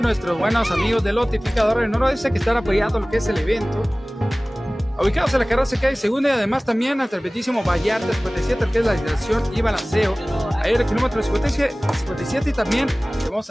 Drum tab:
CC |----------------|----------------|----------------|----------------|
HH |x-x-x-x-x-x-x-x-|x-x-x-x-x-x-x-x-|x-x-x-x-x-x-x-x-|----------------|
SH |----------------|----------------|----------------|----------------|
CP |----x-------x---|----x-------x---|----x-------x---|----------------|
SD |----o-------o---|----o-------o---|----o-------o---|o---------------|
BD |o---o---o---o---|o---o---o---o---|o---o---o---o---|o---------------|

CC |x---------------|----------------|----------------|
HH |-xox-xox-xox-xox|-xox-xox-xox-xox|-xox-xox-xox-xox|
SH |xxxxxxxxxxxxxxxx|xxxxxxxxxxxxxxxx|xxxxxxxxxxxxxxxx|
CP |----x-------x---|----x-------x---|----x-------x---|
SD |----o-------o---|----o-------o---|----o-------o---|
BD |o---o---o---o---|o---o---o---o---|o---o---o---o---|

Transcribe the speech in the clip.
nuestros buenos amigos del Lotificador del Noroeste que están apoyando lo que es el evento. Ubicados en la carrera se cae segunda y además también al trepetísimo Vallarta 57, que es la dirección y balanceo. Ahí el kilómetro 57, 57 y también vamos